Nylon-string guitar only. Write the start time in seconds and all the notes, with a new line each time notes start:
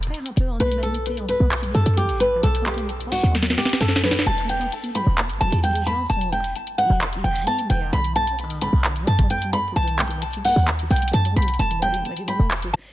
0.60 B4
0.83 A4
1.29 B4
1.75 A4
1.97 G4
2.20 B4
2.43 A4
2.66 G4
3.12 F#4
3.58 G4
3.81 A4
4.04 B4
4.27 A5
4.49 G5
4.95 B5
5.41 A5
5.63 G5
5.86 B5
6.10 A5
6.32 G5
6.78 F#5
7.24 G5
7.47 A5
7.70 G5
7.93 B5
8.16 A5
8.62 B5
9.07 A5
9.30 G5
9.53 B5
9.76 A5
9.99 G5
10.45 F#5
10.91 G5
11.14 A5
11.36 B5
11.59 A5
11.82 G5
12.28 B5